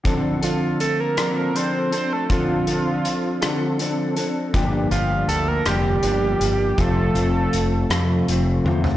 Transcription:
<<
  \new Staff \with { instrumentName = "Analog synth lead" } { \time 6/8 \key d \minor \tempo 4. = 53 r8 f'8 a'16 bes'8. c''8 c''16 a'16 | f'2 r4 | r8 f'8 a'16 bes'16 g'4. | a'2 r4 | }
  \new Staff \with { instrumentName = "Clean electric guitar" } { \time 6/8 \key d \minor <d f c' d' a'>8 <c' d' a'>4 <d f c' d' a'>8 <f c' d' a'>8 <c' d' a'>8 | <d f c' d' a'>8 <c' d' a'>4 <d f c' d' a'>8 <f c' d' a'>8 <c' d' a'>8 | <g, d f bes d' g'>8 <f bes d' g'>4 <g, d f bes d' g'>8 <f bes d' g'>8 <f bes d' g'>8 | <f, c f a c' f'>8 <f a c' f'>4 <f, c f a c' f'>8 <f a c' f'>8 <f a c' f'>8 | }
  \new Staff \with { instrumentName = "Picked electric bass" } { \clef bass \time 6/8 \key d \minor r2. | r2. | g,,8 g,,8 d,8 f,,8 g,,8 g,,8 | f,,8 f,,8 f,,8 f,8 f,,8 e,8 | }
  \new DrumStaff \with { instrumentName = "Drums" } \drummode { \time 6/8 <hh bd>8 hh8 hh8 <hh ss>8 hh8 hh8 | <hh bd>8 hh8 hh8 <hh ss>8 hh8 hh8 | <hh bd>8 hh8 hh8 <hh ss>8 hh8 hh8 | <hh bd>8 hh8 hh8 <hh ss>8 hh8 tommh16 tomfh16 | }
>>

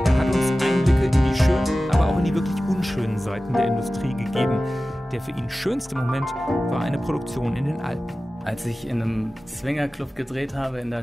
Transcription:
<<
  \new Staff \with { instrumentName = "Felt piano" } { \time 4/4 \key bes \major \tempo 4 = 112 << { <g'' bes''>16 r2. r8. | r1 | r2. <d''' f'''>16 d'''16 <a'' c'''>16 <f'' a''>16~ | <f'' a''>16 r2. r8. |
r1 | } \\ { <c' g' ees''>2 r8 <c' g' ees''>4 <bes g' f''>8~ | <bes g' f''>4. r4 <bes g' f''>4. | <c' a' f''>2 r2 | <d' bes' f''>1~ |
<d' bes' f''>1 | } >> }
  \new Staff \with { instrumentName = "Felt piano" } { \clef bass \time 4/4 \key bes \major <c g>4. r2 <g, d>8~ | <g, d>4 r2. | c4. r2 r8 | bes,,1~ |
bes,,1 | }
  \new Staff \with { instrumentName = "Baritone saxophone" } { \clef bass \time 4/4 \key bes \major c8 c8 c8 c8 c8 c8 ees8 g,8 | r1 | r1 | r1 |
r1 | }
  \new DrumStaff \with { instrumentName = "Drums" } \drummode { \time 4/4 <hh bd>8 hh8 hh8 <hh bd>8 <hh bd>8 <hh bd>8 hh8 <hh bd>8 | r4 r4 r4 r4 | r4 r4 r4 r4 | r4 r4 r4 r4 |
r4 r4 r4 r4 | }
>>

